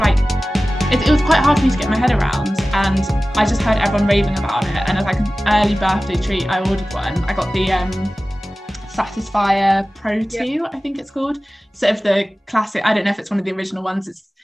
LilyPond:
<<
  \new Staff \with { instrumentName = "Analog synth pad" } { \time 4/4 \key cis \phrygian \tempo 4 = 118 << { <fis' fis'' a'' cis'''>1 | eis''1~ | eis''1 | <fis'' b''>1 |
<fis' a'' cis'''>1 | eis''1~ | eis''1 | } \\ { gis''1 | cis''1~ | cis''1~ | cis''1 |
gis''1 | cis''1~ | cis''1 | } >> }
  \new Staff \with { instrumentName = "Analog synth bass" } { \clef bass \time 4/4 \key cis \phrygian fis,,8 fis,,16 r16 fis,,16 r16 fis,,8 fis,,16 r16 fis,,16 fis,,16 fis,8 cis,8 | cis,8 cis,16 r16 cis,16 r16 cis,8 cis,16 r16 cis,16 cis,16 gis,,8 gis,,8 | cis,8 cis,16 r16 cis,16 r16 cis,8 cis,16 r16 cis,16 gis,,16 cis,16 r16 cis,8 | b,,8 b,,16 r16 b,,16 r16 b,,8 b,,16 r16 b,,16 b,,16 fis,,8 fis,,8 |
fis,,8 fis,,16 r16 fis,,16 r16 fis,,8 fis,,16 r16 fis,,16 fis,,16 fis,8 cis,8 | cis,8 cis,16 r16 cis,16 r16 cis,8 cis,16 r16 cis,16 cis,16 gis,,8 gis,,8 | cis,8 cis,16 r16 cis,16 r16 cis,8 cis,16 r16 gis,,16 cis,16 gis,,8 gis,,8 | }
  \new DrumStaff \with { instrumentName = "Drums" } \drummode { \time 4/4 <hh bd>16 hh16 hh16 hh16 <hh bd sn>16 hh16 <hh sn>16 hh16 <hh bd>16 hh16 hh16 hh16 <hh bd sn>16 hh16 hh16 hh16 | <hh bd>16 hh16 hh16 hh16 <hh bd sn>16 hh16 hh16 hh16 <hh bd>16 hh16 hh16 <hh bd>16 <hh bd sn>16 hh16 hh16 hh16 | <hh bd>16 hh16 hh16 hh16 <hh bd sn>16 <hh bd>16 <hh sn>16 hh16 <hh bd>16 hh16 hh16 hh16 <hh bd sn>16 hh16 hh16 hh16 | <hh bd>16 hh16 hh16 hh16 <hh bd sn>16 hh16 hh16 hh16 <hh bd>16 hh16 hh16 <hh bd>16 <hh bd sn>16 hh16 hh16 hh16 |
<hh bd>16 hh16 hh16 hh16 <hh bd sn>16 hh16 <hh sn>16 hh16 <hh bd>16 hh16 hh16 hh16 <hh bd sn>16 hh16 hh16 hh16 | <hh bd>16 hh16 hh16 hh16 <hh bd sn>16 hh16 hh16 hh16 <hh bd>16 hh16 hh16 <hh bd>16 <hh bd sn>16 hh16 hh16 hh16 | <hh bd>16 hh16 hh16 hh16 <hh bd sn>16 <hh bd>16 <hh sn>16 hh16 <hh bd>16 hh16 hh16 hh16 <hh bd sn>16 hh16 hh16 hh16 | }
>>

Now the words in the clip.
like it, it was quite hard for me to get my head around and i just heard everyone raving about it and as like an early birthday treat i ordered one. I got the um Satisfyer pro 2 yep. i think it's called. Sort of the classic i don't know if it's one of the original ones. It's